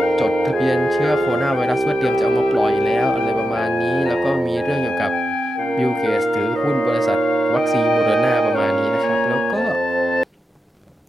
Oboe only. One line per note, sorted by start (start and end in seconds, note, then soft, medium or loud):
0.02 0.54 G5 medium
0.52 1.05 G#5 medium
1.04 1.55 F5 medium
1.54 2.06 G5 medium
2.04 2.56 E5 medium
2.55 3.38 G5 medium
3.55 4.07 G#5 medium
4.06 4.39 A#5 medium
4.56 5.53 G#5 medium
5.57 6.08 G5 medium
6.06 6.57 F5 medium
6.55 7.07 D#5 medium
7.06 7.58 F5 medium
7.56 8.57 G5 medium
8.55 9.02 F5 medium
9.03 9.55 G#5 medium
9.54 10.23 A5 medium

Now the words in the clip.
จดทะเบียนเชื้อโคโรนาไวรัสเพื่อเตรียมจะเอามาปล่อยแล้วอะไรประมาณนี้ แล้วก็มีเรื่องเกี่ยวกับบิลเกสถือหุ้นบริษัทวัคซีนโมเดอร์นาประมาณนี้นะครับ แล้วก็